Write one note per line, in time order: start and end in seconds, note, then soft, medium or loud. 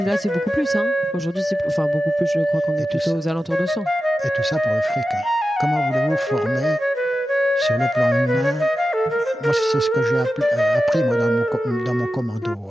0.11 0.17 C#5 medium
0.28 0.45 B4 medium
0.47 0.63 C#5 medium
0.64 1.10 C#5 medium
1.35 3.11 D5 medium
3.50 3.67 C#5 medium
3.67 3.73 D#5 medium
3.86 4.02 F5 medium
4.03 4.19 D#5 medium
4.19 4.54 C#5 medium
4.55 4.90 D#5 medium
4.88 5.08 F5 medium
5.07 5.24 F#5 medium
5.24 5.43 A#5 medium
5.42 5.58 G#5 medium
5.57 5.78 F#5 medium
5.76 5.91 F5 medium
5.92 6.09 D#5 medium
6.10 6.28 C#5 medium
6.28 6.47 G#4 medium
6.46 6.62 C#5 medium
6.62 6.80 D#5 medium
6.80 6.95 C#5 medium
6.96 7.28 B4 medium
7.28 7.63 C#5 medium
7.62 7.78 D#5 medium
7.79 7.94 F5 medium
7.94 8.13 D#5 loud
8.12 8.27 C#5 medium
8.28 8.43 B4 medium
8.44 8.50 C#5 medium
8.60 8.77 D#5 medium
8.78 8.95 F5 medium
8.93 9.10 A4 loud
9.11 9.25 A#4 medium
9.26 9.32 C5 loud
9.43 9.60 A#4 medium
9.59 9.93 A4 medium
9.92 10.24 A#4 medium
10.24 10.30 C5 loud
10.41 10.57 D5 medium
10.57 10.76 D#5 medium
10.75 10.96 D5 medium
10.94 11.13 C5 medium
11.11 11.50 A#4 medium
11.48 11.69 A4 medium
11.67 12.16 F#4 medium
11.67 11.72 G#4 medium
12.42 12.56 F4 medium